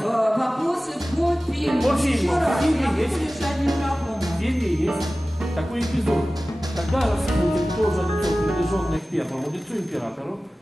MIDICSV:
0, 0, Header, 1, 5, 480
1, 0, Start_track
1, 0, Key_signature, 5, "minor"
1, 0, Tempo, 401311
1, 712, Time_signature, 4, 2, 24, 8
1, 10728, End_track
2, 0, Start_track
2, 0, Title_t, "Tonewheel organ"
2, 0, Program_c, 0, 16
2, 8396, Note_on_c, 0, 61, 64
2, 8687, Note_off_c, 0, 61, 0
2, 8717, Note_on_c, 0, 63, 81
2, 9206, Note_off_c, 0, 63, 0
2, 9208, Note_on_c, 0, 66, 72
2, 9277, Note_off_c, 0, 66, 0
2, 9371, Note_on_c, 0, 66, 76
2, 9656, Note_off_c, 0, 66, 0
2, 9677, Note_on_c, 0, 68, 89
2, 10158, Note_on_c, 0, 66, 76
2, 10167, Note_off_c, 0, 68, 0
2, 10728, Note_off_c, 0, 66, 0
2, 10728, End_track
3, 0, Start_track
3, 0, Title_t, "Hollow-body jazz guitar"
3, 0, Program_c, 1, 26
3, 1998, Note_on_c, 1, 53, 50
3, 2006, Note_on_c, 1, 63, 51
3, 2007, Note_on_c, 1, 69, 59
3, 2010, Note_on_c, 1, 74, 55
3, 2141, Note_off_c, 1, 53, 0
3, 2145, Note_off_c, 1, 63, 0
3, 2145, Note_off_c, 1, 69, 0
3, 2147, Note_off_c, 1, 74, 0
3, 2951, Note_on_c, 1, 56, 49
3, 2956, Note_on_c, 1, 59, 54
3, 2961, Note_on_c, 1, 66, 56
3, 2966, Note_on_c, 1, 70, 57
3, 3097, Note_off_c, 1, 56, 0
3, 3100, Note_off_c, 1, 59, 0
3, 3102, Note_off_c, 1, 66, 0
3, 3105, Note_off_c, 1, 70, 0
3, 4382, Note_on_c, 1, 58, 47
3, 4396, Note_on_c, 1, 64, 44
3, 4401, Note_on_c, 1, 68, 52
3, 4404, Note_on_c, 1, 73, 50
3, 4533, Note_off_c, 1, 58, 0
3, 4540, Note_off_c, 1, 64, 0
3, 4542, Note_off_c, 1, 68, 0
3, 4544, Note_off_c, 1, 73, 0
3, 5827, Note_on_c, 1, 53, 47
3, 5829, Note_on_c, 1, 63, 46
3, 5832, Note_on_c, 1, 69, 46
3, 5840, Note_on_c, 1, 74, 50
3, 5976, Note_off_c, 1, 53, 0
3, 5976, Note_off_c, 1, 63, 0
3, 5978, Note_off_c, 1, 69, 0
3, 5982, Note_off_c, 1, 74, 0
3, 6460, Note_on_c, 1, 56, 42
3, 6470, Note_on_c, 1, 59, 43
3, 6473, Note_on_c, 1, 70, 45
3, 6476, Note_on_c, 1, 66, 48
3, 6750, Note_off_c, 1, 56, 0
3, 6755, Note_off_c, 1, 59, 0
3, 6757, Note_off_c, 1, 70, 0
3, 6758, Note_off_c, 1, 66, 0
3, 7253, Note_on_c, 1, 61, 53
3, 7256, Note_on_c, 1, 51, 51
3, 7264, Note_on_c, 1, 65, 53
3, 7265, Note_on_c, 1, 68, 57
3, 7408, Note_off_c, 1, 61, 0
3, 7410, Note_off_c, 1, 51, 0
3, 7414, Note_off_c, 1, 65, 0
3, 7415, Note_off_c, 1, 68, 0
3, 8697, Note_on_c, 1, 56, 60
3, 8704, Note_on_c, 1, 59, 60
3, 8713, Note_on_c, 1, 66, 60
3, 8718, Note_on_c, 1, 70, 68
3, 8850, Note_off_c, 1, 56, 0
3, 8854, Note_off_c, 1, 59, 0
3, 8858, Note_off_c, 1, 66, 0
3, 8861, Note_off_c, 1, 70, 0
3, 10148, Note_on_c, 1, 56, 49
3, 10158, Note_on_c, 1, 62, 52
3, 10165, Note_on_c, 1, 66, 50
3, 10295, Note_off_c, 1, 56, 0
3, 10300, Note_off_c, 1, 62, 0
3, 10304, Note_off_c, 1, 66, 0
3, 10728, End_track
4, 0, Start_track
4, 0, Title_t, "Tonewheel organ"
4, 0, Program_c, 2, 16
4, 1193, Note_on_c, 2, 39, 64
4, 1973, Note_off_c, 2, 39, 0
4, 2152, Note_on_c, 2, 39, 69
4, 2933, Note_off_c, 2, 39, 0
4, 3101, Note_on_c, 2, 39, 64
4, 3887, Note_off_c, 2, 39, 0
4, 4065, Note_on_c, 2, 39, 69
4, 4850, Note_off_c, 2, 39, 0
4, 5019, Note_on_c, 2, 39, 70
4, 5806, Note_off_c, 2, 39, 0
4, 5984, Note_on_c, 2, 39, 73
4, 6769, Note_off_c, 2, 39, 0
4, 6954, Note_on_c, 2, 39, 68
4, 7734, Note_off_c, 2, 39, 0
4, 7899, Note_on_c, 2, 39, 67
4, 8389, Note_on_c, 2, 32, 71
4, 8686, Note_off_c, 2, 39, 0
4, 9303, Note_off_c, 2, 32, 0
4, 9344, Note_on_c, 2, 39, 73
4, 9794, Note_off_c, 2, 39, 0
4, 9824, Note_on_c, 2, 33, 67
4, 10274, Note_off_c, 2, 33, 0
4, 10299, Note_on_c, 2, 34, 74
4, 10728, Note_off_c, 2, 34, 0
4, 10728, End_track
5, 0, Start_track
5, 0, Title_t, "Drums"
5, 712, Note_on_c, 9, 46, 35
5, 831, Note_off_c, 9, 46, 0
5, 1191, Note_on_c, 9, 42, 41
5, 1196, Note_on_c, 9, 38, 46
5, 1311, Note_off_c, 9, 42, 0
5, 1315, Note_off_c, 9, 38, 0
5, 1507, Note_on_c, 9, 46, 30
5, 1627, Note_off_c, 9, 46, 0
5, 1677, Note_on_c, 9, 46, 33
5, 1796, Note_off_c, 9, 46, 0
5, 2157, Note_on_c, 9, 42, 42
5, 2161, Note_on_c, 9, 38, 52
5, 2276, Note_off_c, 9, 42, 0
5, 2281, Note_off_c, 9, 38, 0
5, 2469, Note_on_c, 9, 46, 28
5, 2588, Note_off_c, 9, 46, 0
5, 2638, Note_on_c, 9, 46, 37
5, 2757, Note_off_c, 9, 46, 0
5, 3106, Note_on_c, 9, 42, 41
5, 3111, Note_on_c, 9, 38, 46
5, 3226, Note_off_c, 9, 42, 0
5, 3231, Note_off_c, 9, 38, 0
5, 3425, Note_on_c, 9, 46, 32
5, 3544, Note_off_c, 9, 46, 0
5, 3581, Note_on_c, 9, 46, 35
5, 3701, Note_off_c, 9, 46, 0
5, 3748, Note_on_c, 9, 38, 23
5, 3868, Note_off_c, 9, 38, 0
5, 3913, Note_on_c, 9, 38, 34
5, 4033, Note_off_c, 9, 38, 0
5, 4070, Note_on_c, 9, 42, 43
5, 4075, Note_on_c, 9, 38, 55
5, 4190, Note_off_c, 9, 42, 0
5, 4195, Note_off_c, 9, 38, 0
5, 4387, Note_on_c, 9, 38, 41
5, 4507, Note_off_c, 9, 38, 0
5, 4541, Note_on_c, 9, 46, 36
5, 4660, Note_off_c, 9, 46, 0
5, 5030, Note_on_c, 9, 42, 43
5, 5035, Note_on_c, 9, 38, 50
5, 5149, Note_off_c, 9, 42, 0
5, 5154, Note_off_c, 9, 38, 0
5, 5504, Note_on_c, 9, 46, 36
5, 5623, Note_off_c, 9, 46, 0
5, 5982, Note_on_c, 9, 42, 44
5, 5987, Note_on_c, 9, 38, 54
5, 6102, Note_off_c, 9, 42, 0
5, 6106, Note_off_c, 9, 38, 0
5, 6303, Note_on_c, 9, 46, 29
5, 6423, Note_off_c, 9, 46, 0
5, 6463, Note_on_c, 9, 46, 36
5, 6583, Note_off_c, 9, 46, 0
5, 6942, Note_on_c, 9, 42, 41
5, 6947, Note_on_c, 9, 38, 50
5, 7062, Note_off_c, 9, 42, 0
5, 7067, Note_off_c, 9, 38, 0
5, 7255, Note_on_c, 9, 46, 32
5, 7375, Note_off_c, 9, 46, 0
5, 7593, Note_on_c, 9, 38, 37
5, 7713, Note_off_c, 9, 38, 0
5, 7755, Note_on_c, 9, 47, 52
5, 7875, Note_off_c, 9, 47, 0
5, 7918, Note_on_c, 9, 38, 50
5, 8037, Note_off_c, 9, 38, 0
5, 8074, Note_on_c, 9, 38, 53
5, 8193, Note_off_c, 9, 38, 0
5, 8233, Note_on_c, 9, 43, 67
5, 8353, Note_off_c, 9, 43, 0
5, 8383, Note_on_c, 9, 51, 56
5, 8390, Note_on_c, 9, 36, 59
5, 8502, Note_off_c, 9, 51, 0
5, 8510, Note_off_c, 9, 36, 0
5, 8708, Note_on_c, 9, 36, 72
5, 8709, Note_on_c, 9, 51, 61
5, 8828, Note_off_c, 9, 36, 0
5, 8829, Note_off_c, 9, 51, 0
5, 9036, Note_on_c, 9, 38, 26
5, 9156, Note_off_c, 9, 38, 0
5, 9190, Note_on_c, 9, 38, 36
5, 9310, Note_off_c, 9, 38, 0
5, 9351, Note_on_c, 9, 46, 35
5, 9471, Note_off_c, 9, 46, 0
5, 9832, Note_on_c, 9, 42, 44
5, 9837, Note_on_c, 9, 38, 60
5, 9952, Note_off_c, 9, 42, 0
5, 9957, Note_off_c, 9, 38, 0
5, 10145, Note_on_c, 9, 46, 30
5, 10264, Note_off_c, 9, 46, 0
5, 10312, Note_on_c, 9, 46, 38
5, 10432, Note_off_c, 9, 46, 0
5, 10728, End_track
0, 0, End_of_file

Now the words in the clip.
э, вопросы по фильму. По фильму. Еще раз, В фильме я есть. лишать микрофона. В фильме есть такой эпизод, когда Распутин, тоже лицо, приближенное к первому лицу императору,